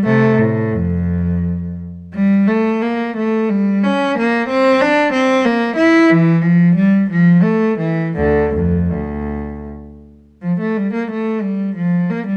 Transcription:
X:1
M:3/4
L:1/16
Q:1/4=88
K:F
V:1 name="Cello" clef=bass
[C,A,]2 A,,2 F,,6 z2 | [K:Dm] G,2 A,2 B,2 A,2 G,2 ^C2 | B,2 C2 D2 C2 B,2 E2 | E,2 F,2 G,2 F,2 A,2 E,2 |
[D,,D,]2 F,,2 D,,4 z4 | [K:Gdor] F, A, G, B, A,2 G,2 F,2 B, G, |]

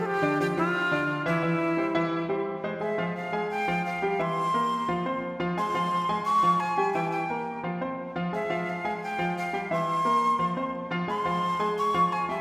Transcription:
X:1
M:4/4
L:1/8
Q:1/4=174
K:Fm
V:1 name="Flute"
G2 G F4 =E- | =E6 z2 | =e2 f2 g2 f2 | c'6 z2 |
c'4 d'2 a2 | g g3 z4 | =e2 f2 g2 f2 | c'6 z2 |
c'4 d'2 a =e |]
V:2 name="Grand piano"
[F,FG] [=D,=D=d] [F,FG] [F,FG]2 [D,Dd]2 [=E,=E=e] | [=E,=E=e]2 [G,Gc] [E,Ee]2 [G,Gc]2 [A,Ac] | [A,Aa] [F,Ff]2 [A,Aa]2 [F,Ff]2 [G,Gg] | [=E,=E=e]2 [B,Bb]2 [F,Ff] [Ccc']2 [F,Ff] |
[A,Aa] [F,Ff]2 [A,Aa]2 [F,Ff]2 [G,Gg] | [=E,=E=e]2 [B,Bb]2 [F,Ff] [Ccc']2 [F,Ff] | [A,Aa] [F,Ff]2 [A,Aa]2 [F,Ff]2 [G,Gg] | [=E,=E=e]2 [B,Bb]2 [F,Ff] [Ccc']2 [F,Ff] |
[A,Aa] [F,Ff]2 [A,Aa]2 [F,Ff]2 [G,Gg] |]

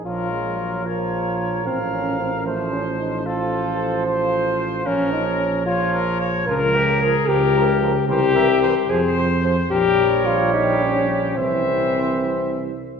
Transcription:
X:1
M:6/8
L:1/16
Q:3/8=74
K:Bbm
V:1 name="Trumpet"
B6 d6 | f6 c6 | =A6 c6 | B6 d2 B2 d2 |
[K:Cphr] F2 G2 A2 B4 z2 | c2 =e2 c2 c6 | B6 G6 | =e8- e z3 |]
V:2 name="Flugelhorn"
d6 B6- | B6 c6 | c12 | d6 d6 |
[K:Cphr] B2 B2 B2 B2 B2 B2 | B2 B2 B2 c2 c2 c2 | d12 | c8- c2 z2 |]
V:3 name="French horn"
F6 F6 | C2 D2 C2 =A,2 D2 E2 | F6 F6 | D2 E2 D2 F4 z2 |
[K:Cphr] B6 G6 | G6 A2 z4 | G4 F2 E2 D2 D2 | C8- C2 z2 |]
V:4 name="Trombone" clef=bass
F,2 A,2 G,2 F,6 | F,6 F,6 | F,12 | F,6 F,6 |
[K:Cphr] F,2 F,2 F,2 F,2 F,2 F,2 | =E,2 E,2 E,2 F,2 F,2 F,2 | G,12 | =E,8- E,2 z2 |]
V:5 name="Tuba" clef=bass
B,,,12 | =A,,,12- | =A,,,12 | B,,,12 |
[K:Cphr] D,,6 D,,6 | C,,6 F,,6 | B,,,12 | C,,8- C,,2 z2 |]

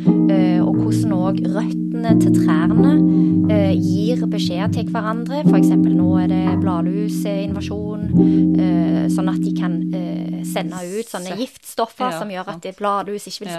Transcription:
X:1
M:4/4
L:1/16
Q:"Swing 16ths" 1/4=89
K:Fm
V:1 name="Reed electric piano"
[F,A,B,EA]12 [F,A,B,EF]4 | [F,A,CEG]16 | [F,A,CEG]16 | [F,A,CEG]16 |]
V:2 name="Fingered electric bass" clef=bass
z3 C,, B,,,2 C,, z4 z B,,,2 z =E,,, | F,,,2 z G,,, G,,,2 A,,, z4 A,,, z4 | z3 G,,, F,,,2 G,,, z4 z F,,,2 z =E,,, | F,,,16 |]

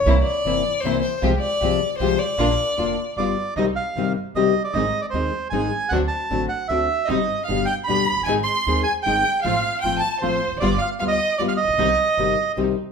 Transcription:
X:1
M:3/4
L:1/16
Q:1/4=154
K:Fdor
V:1 name="Bandoneon"
z12 | z12 | z8 d4 | [K:Cm] e2 f4 z2 e3 d |
e3 d c4 a4 | ^f2 =a4 f2 =e4 | e4 f2 g2 =b4 | a2 c'4 a2 g4 |
f4 g2 =a2 c4 | d2 f2 f e3 d f e2- | e8 z4 |]
V:2 name="Violin"
z2 d6 c2 c2 | z2 d6 c2 d2- | d8 z4 | [K:Cm] z12 |
z12 | z12 | z4 f2 g2 =b4 | a2 c'4 a2 g4 |
f4 g2 =a2 c4 | d2 f2 f e3 d f e2- | e8 z4 |]
V:3 name="String section"
[B,C=E]2 z2 [B,CE]2 z2 [B,CE]2 z2 | [A,FG]2 z2 [A,FG]2 z2 [A,FG]2 z2 | [B,DF]2 z2 [B,DF]2 z2 [G,=B,F]2 z2 | [K:Cm] [G,CE]2 z2 [G,CE]2 z2 [G,CE]2 z2 |
[A,CE]2 z2 [A,CE]2 z2 [A,CE]2 z2 | [^F,CD]2 z2 [F,CD]2 z2 [F,CD]2 z2 | [G,CE]2 z2 [G,=B,D]2 z2 [G,B,D]2 z2 | [A,CE]2 z2 [A,CE]2 z2 [A,CE]2 z2 |
[=A,CF]2 z2 [A,CF]2 z2 [A,CF]2 z2 | [G,=B,F]2 z2 [G,B,F]2 z2 [G,B,F]2 z2 | [G,CE]2 z2 [G,CE]2 z2 [G,CE]2 z2 |]
V:4 name="Nylon-string guitar"
[C,=E,B,C=E]2 z2 [C,E,B,CE]2 z2 [C,E,B,CE]2 z2 | [C,F,A,CG]2 z2 [C,F,A,CG]2 z2 [C,F,A,CG]2 z2 | [D,B,DF]2 z2 [D,B,DF]2 z2 [G,=B,F]2 z2 | [K:Cm] [C,E,G,CG]2 z2 [C,E,G,CG]2 z2 [C,E,G,CG]2 z2 |
[E,A,CEA]2 z2 [E,A,CEA]2 z2 [E,A,CEA]2 z2 | [D,=A,C^F]2 z2 [D,A,CF]2 z2 [D,A,CF]2 z2 | [C,G,CEG]2 z2 [=B,,D,G,=B,G]2 z2 [B,,D,G,B,G]2 z2 | [E,A,CEA]2 z2 [E,A,CEA]2 z2 [E,A,CEA]2 z2 |
[F,=A,CF]2 z2 [F,A,CF]2 z2 [F,A,CF]2 z2 | [G,=B,F]2 z2 [G,B,F]2 z2 [G,B,F]2 z2 | [C,E,G,CG]2 z2 [C,E,G,CG]2 z2 [C,E,G,CG]2 z2 |]
V:5 name="Upright bass" clef=bass
C,,3/2 z2 z/2 G,,,3/2 z2 z/2 C,,3/2 z2 z/2 | C,,3/2 z2 z/2 C,,3/2 z2 z/2 C,,3/2 z2 z/2 | B,,,3/2 z2 z/2 F,,,3/2 z2 z/2 G,,,3/2 z2 z/2 | [K:Cm] C,,3/2 z2 z/2 G,,,3/2 z2 z/2 C,,3/2 z2 z/2 |
A,,,3/2 z2 z/2 E,,3/2 z2 z/2 A,,,3/2 z2 z/2 | D,,3/2 z2 z/2 =A,,,3/2 z2 z/2 D,,3/2 z2 z/2 | G,,,3/2 z2 z/2 G,,,3/2 z2 z/2 D,,3/2 z F,,,/2 ^F,,,/2 G,,,/2 | A,,,3/2 z2 z/2 E,,3/2 z2 z/2 A,,,3/2 z2 z/2 |
=A,,,3/2 z2 z/2 A,,,3/2 z2 z/2 A,,,3/2 z =E,,,/2 F,,,/2 ^F,,,/2 | G,,,3/2 z2 z/2 D,,3/2 z2 z/2 G,,,3/2 z =A,,,/2 B,,,/2 =B,,,/2 | C,,3/2 z2 z/2 G,,,3/2 z2 z/2 C,,3/2 z2 z/2 |]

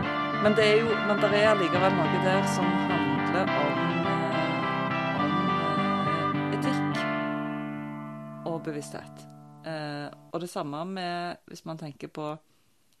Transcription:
X:1
M:6/8
L:1/16
Q:3/8=70
K:Dm
V:1 name="Lead electric guitar"
d3 f e2 f3 e d2 | B8- B2 z2 | c3 e d2 c4 e2 | d8 z4 |
z12 | z12 |]
V:2 name="Clean electric guitar"
[D,A,DF]2 [D,A,DF]2 [D,A,DF]2 [D,A,DF]2 [D,A,DF]2 [D,A,DF]2 | [G,,D,G,B,DG]2 [G,,D,G,B,DG]2 [G,,D,G,B,DG]2 [G,,D,G,B,DG]2 [G,,D,G,B,DG]2 [G,,D,G,B,DG]2 | [C,E,G,EG]2 [C,E,G,EG]2 [C,E,G,EG]2 [C,E,G,EG]2 [C,E,G,EG]2 [C,E,G,EG]2 | [G,,D,G,=B,DG]2 [G,,D,G,B,DG]2 [G,,D,G,B,DG]2 [G,,D,G,B,DG]2 [G,,D,G,B,DG]2 [G,,D,G,B,DG]2 |
[D,A,DF]12- | [D,A,DF]12 |]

